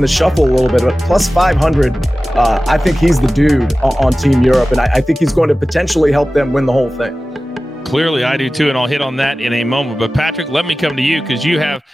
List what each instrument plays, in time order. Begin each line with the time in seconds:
Already playing: wobble bass E1, ambient pad A4 D5 G5
0.16 wobble bass D2, closed hi-hat
0.37 wobble bass E1, kick, closed hi-hat
0.58 closed hi-hat
0.69 wobble bass E2, cross-stick
0.78 closed hi-hat
0.90 cross-stick
0.99 closed hi-hat
1.11 wobble bass E1
1.20 snare, closed hi-hat
1.41 closed hi-hat
1.52 wobble bass B1, kick
1.62 closed hi-hat
1.73 kick
1.83 closed hi-hat
1.94 wobble bass E1
2.03 wobble bass E1, kick, closed hi-hat
2.24 closed hi-hat
2.36 cross-stick
2.45 closed hi-hat
2.57 cross-stick
2.66 closed hi-hat
2.87 wobble bass F1, ambient pad A5, snare, closed hi-hat
3.08 closed hi-hat
3.28 wobble bass E1, closed hi-hat
3.49 wobble bass D2, closed hi-hat
3.70 wobble bass E1, kick, closed hi-hat
3.91 closed hi-hat
4.02 wobble bass E2, kick, cross-stick
4.12 closed hi-hat
4.23 cross-stick
4.33 closed hi-hat
4.44 wobble bass E1, cross-stick
4.53 snare, closed hi-hat
4.74 closed hi-hat
4.86 kick
4.95 closed hi-hat
5.16 closed hi-hat
5.27 wobble bass E1
5.37 supersaw synth B3 G4 E5, ambient pad E4, sub drop
5.69 ambient pad A4 D5, cross-stick
5.90 cross-stick
6.05 ambient pad G5
7.04 supersaw synth D#3 F#4 D#5, ambient pad D#4
7.29 ambient pad G#5
7.34 ambient pad A#4, cross-stick
7.43 ambient pad D#5
7.57 cross-stick
8.70 supersaw synth A3 F4 D5, ambient pad D4
9.02 ambient pad C5, cross-stick
9.23 cross-stick
9.33 ambient pad F5
9.46 ambient pad A5
10.37 ambient pad G3, supersaw synth B3 G4
10.49 ambient pad B4
10.69 cross-stick
10.78 ambient pad E5
10.90 cross-stick